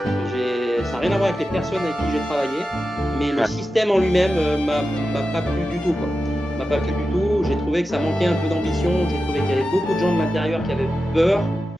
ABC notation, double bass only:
X:1
M:4/4
L:1/8
Q:1/4=122
K:Dm
V:1 name="Double bass" clef=bass
G,,, z2 D,, A,,, z E,,, z | D,, z2 A,,, D,, z A,,, z | D,,3 A,,,3 D,, C,, | D,,3 D,,3 D,, z |
G,,,3 D,,3 G,,, G,,, | A,,,3 E,,,3 A,,, z |]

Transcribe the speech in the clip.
Ça n'a rien à voir avec les personnes avec qui j'ai travaillé, mais le système en lui-même euh, m'a pas plu du tout. Quoi. M'a pas plu du tout. J'ai trouvé que ça manquait un peu d'ambition. J'ai trouvé qu'il y avait beaucoup de gens de l'intérieur qui avaient peur